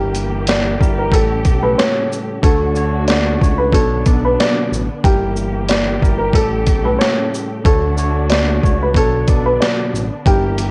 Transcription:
0.00 0.76 G1 loud
0.00 0.73 G2 loud
0.00 1.12 E3 medium
0.00 0.73 G3 medium
0.00 1.12 A#3 medium
0.00 0.74 E4 medium
0.00 0.44 G4 loud
0.00 2.41 G4 medium
0.00 0.74 A#4 loud
0.15 closed hi-hat medium
0.15 shaker medium
0.47 0.96 D5 medium
0.47 snare loud
0.47 closed hi-hat medium
0.79 1.10 G1 medium
0.79 1.12 G2 medium
0.79 1.11 G3 medium
0.79 1.13 E4 medium
0.79 1.13 A#4 loud
0.79 kick loud
0.79 shaker medium
0.98 1.11 A#4 medium
1.11 1.47 A1 loud
1.11 1.42 A2 medium
1.11 2.42 C#3 medium
1.11 1.43 G3 medium
1.11 2.42 A3 medium
1.11 1.43 C#4 medium
1.11 1.61 A4 loud
1.11 1.43 A4 loud
1.11 kick medium
1.11 closed hi-hat loud
1.45 1.75 B1 medium
1.45 kick medium
1.45 closed hi-hat medium
1.45 shaker medium
1.61 2.36 A2 medium
1.61 2.37 G3 medium
1.61 2.37 C#4 medium
1.61 2.37 A4 loud
1.61 1.76 B4 medium
1.78 2.08 C#5 medium
1.78 snare loud
1.78 closed hi-hat medium
2.12 shaker medium
2.42 3.37 D2 loud
2.42 2.73 D3 medium
2.42 2.73 A3 medium
2.42 3.72 A3 medium
2.42 3.71 D4 medium
2.42 3.72 F#4 medium
2.42 2.74 F#4 medium
2.42 3.04 A4 medium
2.42 2.74 C#5 loud
2.42 kick loud
2.42 closed hi-hat medium
2.75 3.36 D3 medium
2.75 3.36 A3 medium
2.75 3.37 F#4 medium
2.75 3.37 C#5 loud
2.75 shaker medium
3.08 3.56 D5 medium
3.08 snare loud
3.08 closed hi-hat medium
3.41 3.71 C#2 loud
3.41 3.74 A3 medium
3.41 3.73 D4 medium
3.41 3.74 F#4 medium
3.41 3.73 C#5 loud
3.41 kick loud
3.41 shaker medium
3.58 3.71 B4 medium
3.72 4.03 B1 loud
3.72 4.03 B2 medium
3.72 5.02 D3 medium
3.72 4.04 F#3 medium
3.72 5.02 B3 medium
3.72 5.02 D4 medium
3.72 4.04 D4 medium
3.72 4.21 A4 medium
3.72 4.04 C#5 loud
3.72 kick medium
3.72 closed hi-hat loud
4.05 4.36 B1 loud
4.05 4.82 B2 medium
4.05 4.82 F#3 medium
4.05 4.83 D4 medium
4.05 4.83 D5 loud
4.05 kick medium
4.05 closed hi-hat medium
4.05 shaker medium
4.25 4.38 B4 medium
4.40 4.69 D5 medium
4.40 snare loud
4.40 closed hi-hat medium
4.71 4.88 A1 medium
4.71 shaker medium
5.03 5.98 G1 loud
5.03 5.95 G2 loud
5.03 6.34 E3 medium
5.03 5.95 G3 medium
5.03 6.34 A#3 medium
5.03 5.95 E4 medium
5.03 5.65 G4 loud
5.03 7.63 G4 medium
5.03 5.96 A#4 loud
5.03 kick loud
5.03 closed hi-hat medium
5.36 shaker medium
5.69 6.17 D5 medium
5.69 snare loud
5.69 closed hi-hat medium
6.01 6.32 G1 medium
6.01 6.34 G2 loud
6.01 6.33 G3 medium
6.01 6.35 E4 medium
6.01 6.35 A#4 medium
6.01 kick loud
6.01 shaker medium
6.18 6.32 A#4 medium
6.33 6.69 A1 loud
6.33 6.64 A2 medium
6.33 7.64 C#3 medium
6.33 6.64 G3 medium
6.33 7.63 A3 medium
6.33 6.65 C#4 medium
6.33 6.82 A4 loud
6.33 6.65 A4 loud
6.33 kick medium
6.33 closed hi-hat loud
6.67 6.97 B1 medium
6.67 kick loud
6.67 closed hi-hat medium
6.67 shaker medium
6.83 7.58 A2 loud
6.83 7.58 G3 medium
6.83 7.59 C#4 medium
6.83 7.59 A4 loud
6.83 6.98 B4 medium
6.98 7.28 C#5 medium
6.98 snare loud
6.98 closed hi-hat medium
7.34 shaker medium
7.64 8.59 D2 loud
7.64 7.95 D3 loud
7.64 7.95 A3 medium
7.64 8.95 A3 medium
7.64 8.93 D4 medium
7.64 7.95 F#4 medium
7.64 8.95 F#4 medium
7.64 8.26 A4 loud
7.64 7.96 C#5 loud
7.64 kick loud
7.64 closed hi-hat medium
7.97 8.58 D3 medium
7.97 8.58 A3 medium
7.97 8.59 F#4 medium
7.97 8.59 C#5 loud
7.97 shaker medium
8.30 8.78 D5 medium
8.30 snare loud
8.30 closed hi-hat medium
8.63 8.93 C#2 medium
8.63 8.96 A3 medium
8.63 8.95 D4 medium
8.63 8.96 F#4 medium
8.63 8.95 C#5 loud
8.63 kick loud
8.63 shaker medium
8.82 8.95 B4 medium
8.94 9.25 B1 loud
8.94 9.25 B2 medium
8.94 10.24 D3 medium
8.94 9.25 F#3 medium
8.94 10.24 B3 medium
8.94 10.24 D4 medium
8.94 9.26 D4 medium
8.94 9.44 A4 loud
8.94 9.26 C#5 loud
8.94 kick medium
8.94 closed hi-hat loud
9.27 9.58 B1 loud
9.27 10.04 B2 medium
9.27 10.04 F#3 medium
9.27 10.04 D4 medium
9.27 10.05 D5 loud
9.27 kick medium
9.27 closed hi-hat medium
9.27 shaker medium
9.46 9.59 B4 medium
9.60 9.90 D5 medium
9.60 snare loud
9.60 closed hi-hat medium
9.93 10.10 A1 medium
9.93 shaker medium
10.25 10.70 G1 loud
10.25 10.70 G2 loud
10.25 10.70 E3 medium
10.25 10.70 G3 medium
10.25 10.70 A#3 medium
10.25 10.70 E4 medium
10.25 10.70 G4 loud
10.25 10.70 A#4 loud
10.25 kick loud
10.25 closed hi-hat medium
10.58 closed hi-hat medium
10.58 shaker medium

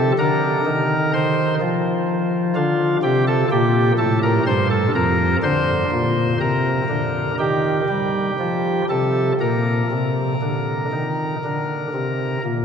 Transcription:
0.00 0.12 C3 medium
0.00 0.12 A4 loud
0.18 0.59 D3 medium
0.18 1.12 A#4 loud
0.66 1.59 D#3 medium
1.14 1.54 C5 loud
1.61 2.53 F3 medium
2.55 2.96 D3 medium
2.55 2.96 F4 loud
3.03 3.44 C3 medium
3.03 3.24 G4 loud
3.27 3.48 A4 loud
3.51 3.92 A#2 medium
3.51 3.92 G4 loud
3.98 4.39 A2 medium
3.98 4.19 A4 medium
4.23 4.43 A#4 loud
4.46 4.87 G2 medium
4.46 4.67 C5 loud
4.70 4.91 A4 loud
4.95 5.36 F2 medium
4.95 5.36 A#4 loud
5.43 5.84 D3 medium
5.43 6.38 C5 loud
5.92 6.33 A#2 medium
6.40 6.82 C3 medium
6.40 7.35 A#4 medium
6.89 7.31 D3 medium
7.39 7.81 D#3 medium
7.39 8.85 G4 medium
7.89 8.31 G3 medium
8.39 8.81 F3 medium
8.90 9.32 C3 medium
8.90 9.32 A4 medium
9.41 9.83 A#2 medium
9.41 12.42 A#4 medium
9.91 10.34 C3 medium
10.42 10.85 D3 medium
10.92 11.35 D#3 medium
11.44 11.87 D3 medium
11.94 12.37 C3 medium
12.45 12.65 A#2 medium

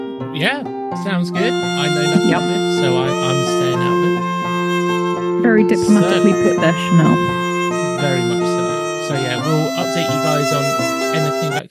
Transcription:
0.00 0.19 C3 medium
0.00 0.63 G4 medium
0.00 0.88 A#4 medium
0.20 0.88 C3 medium
0.65 0.89 G4 medium
0.91 1.62 F3 medium
1.34 2.33 F4 medium
1.34 2.30 F5 loud
1.62 2.33 F3 medium
2.05 2.77 A4 medium
2.33 3.03 F3 medium
2.33 3.46 F4 medium
2.33 3.01 F5 medium
2.77 4.89 A4 medium
3.03 3.73 F3 medium
3.03 3.78 D#5 loud
3.47 4.16 F4 medium
3.73 4.44 F3 medium
3.73 4.18 C5 medium
4.16 5.16 F4 medium
4.16 5.57 C5 medium
4.44 5.16 F3 medium
4.89 5.57 A4 medium
5.16 5.86 F3 medium
5.16 6.30 F4 medium
5.58 7.69 A4 medium
5.87 6.55 F3 medium
5.87 6.61 D#5 medium
6.32 6.56 F4 medium
6.58 7.27 F3 medium
6.58 7.01 C5 medium
7.02 7.98 F4 medium
7.02 7.68 C5 loud
7.28 7.97 F3 medium
7.70 8.40 A4 medium
7.70 7.97 D#5 medium
7.98 8.68 F3 medium
7.98 9.37 F4 medium
7.98 8.42 F5 medium
8.40 9.40 A4 medium
8.40 9.12 D#5 medium
8.69 9.10 D#3 medium
9.11 9.40 D3 medium
9.11 9.39 F5 medium
9.38 10.07 C3 medium
9.38 11.48 E5 loud
9.81 10.79 G4 medium
10.08 10.78 C3 medium
10.51 11.22 A#4 medium
10.79 11.59 C3 medium
10.79 11.01 E4 medium
11.01 11.59 G4 soft
11.23 11.59 A#4 medium
11.50 11.59 E3 medium
11.50 11.59 G5 loud

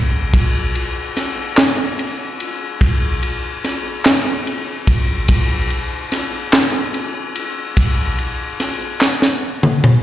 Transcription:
0.34 kick loud
0.34 ride medium
0.75 ride soft
1.17 snare soft
1.17 ride medium
1.57 snare loud
1.57 clap medium
1.57 ride medium
1.99 ride soft
2.40 ride medium
2.81 kick loud
2.81 ride medium
3.23 ride soft
3.64 snare soft
3.64 ride medium
4.05 snare loud
4.05 clap medium
4.05 ride medium
4.47 ride soft
4.87 kick medium
4.87 ride medium
5.28 kick loud
5.28 ride medium
5.70 ride soft
6.12 snare soft
6.12 ride medium
6.53 snare loud
6.53 clap medium
6.53 ride medium
6.94 ride soft
7.35 ride medium
7.77 kick loud
7.77 ride medium
8.19 ride soft
8.60 snare soft
8.60 ride medium
9.01 snare medium
9.01 clap medium
9.22 snare medium
9.63 mid tom medium
9.84 mid tom medium

